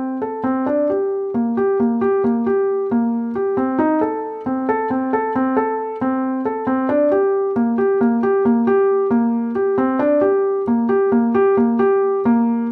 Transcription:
0.00 0.16 C4 medium
0.22 0.42 A4 medium
0.44 0.64 C4 medium
0.66 0.87 D4 medium
0.90 1.29 G4 medium
1.34 1.54 A#3 medium
1.57 1.77 G4 medium
1.80 1.99 A#3 medium
2.01 2.21 G4 medium
2.24 2.44 A#3 medium
2.46 2.85 G4 medium
2.91 3.30 A#3 medium
3.35 3.55 G4 medium
3.57 3.77 C4 medium
3.79 3.98 D#4 medium
4.01 4.40 A4 medium
4.46 4.65 C4 medium
4.69 4.88 A4 medium
4.90 5.10 C4 medium
5.13 5.32 A4 medium
5.35 5.54 C4 medium
5.57 5.95 A4 medium
6.01 6.40 C4 medium
6.45 6.65 A4 medium
6.67 6.86 C4 medium
6.89 7.08 D4 medium
7.11 7.50 G4 medium
7.56 7.75 A#3 medium
7.78 7.97 G4 medium
8.01 8.20 A#3 medium
8.23 8.42 G4 medium
8.45 8.64 A#3 medium
8.67 9.06 G4 medium
9.11 9.50 A#3 medium
9.55 9.75 G4 medium
9.78 9.97 C4 medium
9.99 10.19 D4 medium
10.21 10.61 G4 medium
10.67 10.87 A#3 medium
10.89 11.09 G4 medium
11.12 11.32 A#3 medium
11.35 11.54 G4 medium
11.57 11.77 A#3 medium
11.79 12.19 G4 medium
12.25 12.66 A#3 medium

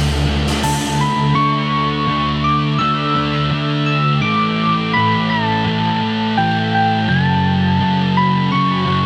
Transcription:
0.00 1.31 D2 medium
0.00 0.25 D3 medium
0.00 1.32 D3 medium
0.00 0.25 A3 medium
0.00 1.33 A3 medium
0.00 0.25 D4 medium
0.00 1.34 D4 medium
0.00 1.34 F4 medium
0.26 0.62 D3 soft
0.26 0.61 A3 medium
0.26 0.61 D4 medium
0.47 snare soft
0.63 1.33 D3 medium
0.63 1.33 A3 medium
0.63 1.34 D4 medium
0.63 1.02 A5 medium
0.63 open hi-hat soft
1.01 1.37 B5 medium
1.34 2.05 D3 medium
1.34 2.07 A3 medium
1.34 2.09 D4 medium
1.34 2.46 C#6 loud
2.06 2.78 D3 medium
2.06 2.80 A3 medium
2.06 2.80 D4 medium
2.44 2.80 D6 medium
2.79 3.49 D3 medium
2.79 3.17 A3 loud
2.79 3.14 D4 loud
2.79 3.86 E6 loud
3.15 3.52 A3 medium
3.15 3.52 D4 medium
3.50 4.20 D3 medium
3.50 4.22 A3 medium
3.50 4.21 D4 medium
3.86 4.20 E6 medium
4.22 4.92 A2 medium
4.22 4.95 E3 medium
4.22 4.97 A3 loud
4.22 4.95 D6 loud
4.93 5.63 A2 medium
4.93 5.65 E3 medium
4.93 5.66 A3 medium
4.93 5.31 B5 medium
5.30 6.39 A5 medium
5.65 6.35 A2 loud
5.65 6.02 E3 medium
5.65 5.99 A3 loud
6.00 6.36 E3 medium
6.00 6.38 A3 medium
6.36 7.06 A2 medium
6.36 7.07 E3 medium
6.36 7.07 A3 medium
6.36 6.73 G5 loud
6.74 7.10 G5 medium
7.08 7.79 F#2 medium
7.08 7.80 C#3 loud
7.08 7.82 F#3 medium
7.08 8.19 A5 loud
7.80 8.49 F#2 medium
7.80 8.51 C#3 medium
7.80 8.53 F#3 loud
8.17 8.53 B5 loud
8.51 9.05 F#2 loud
8.51 8.87 C#3 loud
8.51 8.85 F#3 loud
8.51 9.05 C#6 loud
8.85 9.05 C#3 medium
8.85 9.05 F#3 medium

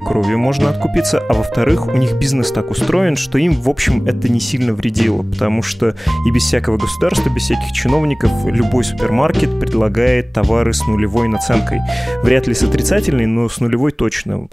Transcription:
0.00 0.57 G2 medium
0.00 0.55 D#3 soft
0.00 0.56 A#3 soft
0.00 0.56 D4 medium
0.07 0.23 F5 medium
0.23 0.41 A#5 medium
0.23 closed hi-hat medium
0.43 0.59 F5 medium
0.59 1.65 G#2 medium
0.59 0.77 D#5 medium
0.59 snare loud
0.59 closed hi-hat medium
0.80 0.96 F5 medium
0.96 1.13 D#5 medium
0.96 closed hi-hat medium
1.16 1.32 C5 medium
1.33 1.50 D#5 medium
1.33 kick medium
1.33 closed hi-hat medium
1.52 1.68 C5 medium
1.69 2.75 A#2 medium
1.69 1.86 A#4 medium
1.69 kick medium
1.69 closed hi-hat medium
1.88 2.05 C5 medium
2.07 2.41 A#4 medium
2.07 closed hi-hat medium
2.42 3.83 G4 medium
2.42 3.84 A#4 medium
2.42 closed hi-hat medium
2.78 3.84 C3 medium
2.78 snare loud
2.78 closed hi-hat medium
3.15 closed hi-hat medium
3.51 kick medium
3.51 closed hi-hat medium
3.86 4.93 G#2 medium
3.86 8.19 G3 soft
3.86 8.20 A#3 soft
3.86 8.20 C4 soft
3.86 kick loud
3.86 closed hi-hat medium
4.25 closed hi-hat medium
4.61 closed hi-hat medium
4.96 6.02 G2 medium
4.96 snare loud
4.96 closed hi-hat medium
5.34 closed hi-hat medium
5.71 closed hi-hat medium
6.07 7.12 D#2 medium
6.07 6.42 C6 medium
6.07 kick medium
6.07 closed hi-hat medium
6.44 closed hi-hat medium
6.79 7.14 C6 medium
6.79 closed hi-hat medium
7.15 8.21 C2 medium
7.15 7.51 A#5 medium
7.15 snare loud
7.15 closed hi-hat medium
7.53 7.87 G#5 medium
7.53 closed hi-hat medium
7.88 8.23 A#5 medium
7.88 kick medium
7.88 snare soft
7.88 closed hi-hat medium
8.25 9.30 G1 medium
8.25 9.29 F3 soft
8.25 9.30 G#3 soft
8.25 9.30 B3 soft
8.25 8.61 G5 medium
8.25 kick loud
8.25 closed hi-hat medium
8.62 8.97 F5 medium
8.62 closed hi-hat medium
8.98 9.33 B4 medium
8.98 closed hi-hat medium
9.33 10.39 B1 medium
9.33 9.69 G4 medium
9.33 snare loud
9.33 closed hi-hat medium
9.71 closed hi-hat medium
10.07 kick medium
10.07 closed hi-hat medium
10.43 11.48 D2 medium
10.43 kick loud
10.43 closed hi-hat medium
10.80 10.96 B5 medium
10.80 closed hi-hat medium
11.17 11.33 B5 medium
11.17 closed hi-hat medium
11.34 11.51 G5 medium
11.52 12.57 B1 medium
11.52 11.69 F5 medium
11.52 snare loud
11.52 closed hi-hat medium
11.71 11.87 G5 medium
11.89 12.05 F5 medium
11.89 closed hi-hat medium
12.07 12.23 B4 medium
12.25 12.60 G4 medium
12.25 kick medium
12.25 closed hi-hat medium
12.60 13.27 C2 medium
12.60 13.27 A#3 soft
12.60 13.27 D4 medium
12.60 13.27 D#4 soft
12.60 13.27 G4 medium
12.60 kick loud
12.60 closed hi-hat medium
12.98 closed hi-hat medium

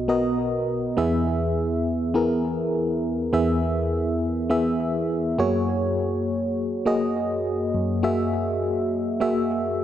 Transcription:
0.00 0.93 B1 medium
0.00 0.93 B2 medium
0.00 0.08 B3 medium
0.00 0.09 F#4 medium
0.00 0.09 A#4 medium
0.00 0.09 D#5 medium
0.08 0.72 B3 medium
0.08 0.72 F#4 medium
0.08 0.72 A#4 medium
0.08 0.72 D#5 medium
0.97 3.29 E2 medium
0.97 3.29 E3 medium
0.97 1.81 B3 medium
0.97 1.81 E4 medium
0.97 1.81 G#4 medium
0.97 1.82 E5 medium
2.14 2.99 B3 medium
2.14 2.99 E4 medium
2.14 2.99 G#4 medium
2.14 2.99 A#4 medium
3.33 5.35 E2 medium
3.33 5.35 E3 medium
3.33 4.17 B3 medium
3.33 4.17 E4 medium
3.33 4.17 G#4 medium
3.33 4.17 E5 medium
4.50 5.34 B3 medium
4.50 5.34 E4 medium
4.50 5.34 G#4 medium
4.50 5.35 E5 medium
5.38 7.70 F#2 medium
5.38 6.33 A#3 medium
5.38 6.33 F#4 medium
5.38 6.33 G#4 medium
5.38 6.33 C#5 medium
6.86 7.70 A#3 medium
6.86 7.70 F#4 medium
6.86 7.70 G#4 medium
6.86 7.70 D#5 medium
7.75 9.84 F#2 medium
8.03 8.87 A#3 medium
8.03 8.87 F#4 medium
8.03 8.87 G#4 medium
8.03 8.88 E5 medium
9.20 9.84 A#3 medium
9.20 9.84 F#4 medium
9.20 9.84 G#4 medium
9.20 9.84 E5 medium

